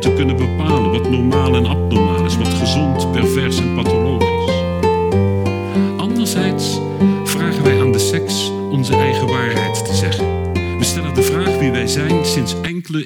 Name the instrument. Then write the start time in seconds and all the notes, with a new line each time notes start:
nylon-string guitar
Already playing: A#3
0.05 F2 G4
0.41 F4
0.68 F3 A4
1.04 G4
1.31 F2 A4
1.95 F3 A4
2.32 A#3
2.45 C4
2.60 C3
2.95 A4
3.22 F3 G4
3.57 F4
3.85 F2 A4
4.21 A#4
4.48 F3 C5
4.83 A4
5.12 G2 G4
5.46 F4
5.75 G3
6.10 A#3
6.37 D3
6.73 A#4
7.00 G3
7.36 A#3
7.63 G2 G4
8.27 G3
8.91 G2 A4
9.28 A#4
9.55 A2 A#4
9.89 G2
10.18 F2 G4
10.55 F4
10.81 F3 F4
11.17 G4
11.46 C3 G4
12.10 F3 A4